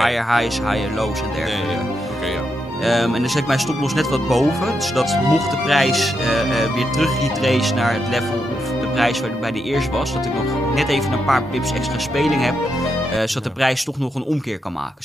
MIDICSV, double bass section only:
0, 0, Header, 1, 2, 480
1, 0, Start_track
1, 0, Key_signature, -3, "minor"
1, 0, Tempo, 391389
1, 413, Time_signature, 6, 3, 24, 8
1, 4250, Tempo, 385356
1, 9050, Tempo, 401875
1, 12890, Tempo, 386598
1, 16162, End_track
2, 0, Start_track
2, 0, Title_t, "Double bass section"
2, 0, Program_c, 0, 48
2, 414, Note_on_c, 0, 36, 44
2, 1054, Note_off_c, 0, 36, 0
2, 1140, Note_on_c, 0, 36, 42
2, 1781, Note_off_c, 0, 36, 0
2, 1863, Note_on_c, 0, 31, 46
2, 2496, Note_off_c, 0, 31, 0
2, 2579, Note_on_c, 0, 36, 39
2, 3211, Note_off_c, 0, 36, 0
2, 3298, Note_on_c, 0, 29, 45
2, 3928, Note_off_c, 0, 29, 0
2, 4010, Note_on_c, 0, 29, 44
2, 4646, Note_off_c, 0, 29, 0
2, 4727, Note_on_c, 0, 36, 52
2, 5363, Note_off_c, 0, 36, 0
2, 5452, Note_on_c, 0, 29, 46
2, 6084, Note_off_c, 0, 29, 0
2, 6171, Note_on_c, 0, 31, 57
2, 6803, Note_off_c, 0, 31, 0
2, 6888, Note_on_c, 0, 31, 57
2, 7524, Note_off_c, 0, 31, 0
2, 7610, Note_on_c, 0, 36, 56
2, 8246, Note_off_c, 0, 36, 0
2, 8331, Note_on_c, 0, 36, 57
2, 8966, Note_off_c, 0, 36, 0
2, 9054, Note_on_c, 0, 32, 51
2, 9713, Note_off_c, 0, 32, 0
2, 9759, Note_on_c, 0, 31, 49
2, 10480, Note_on_c, 0, 36, 42
2, 10484, Note_off_c, 0, 31, 0
2, 11700, Note_off_c, 0, 36, 0
2, 11934, Note_on_c, 0, 36, 49
2, 12566, Note_off_c, 0, 36, 0
2, 12647, Note_on_c, 0, 36, 45
2, 13288, Note_off_c, 0, 36, 0
2, 13375, Note_on_c, 0, 31, 48
2, 14011, Note_off_c, 0, 31, 0
2, 14095, Note_on_c, 0, 36, 51
2, 14732, Note_off_c, 0, 36, 0
2, 14815, Note_on_c, 0, 29, 56
2, 15448, Note_off_c, 0, 29, 0
2, 15531, Note_on_c, 0, 29, 53
2, 16162, Note_off_c, 0, 29, 0
2, 16162, End_track
0, 0, End_of_file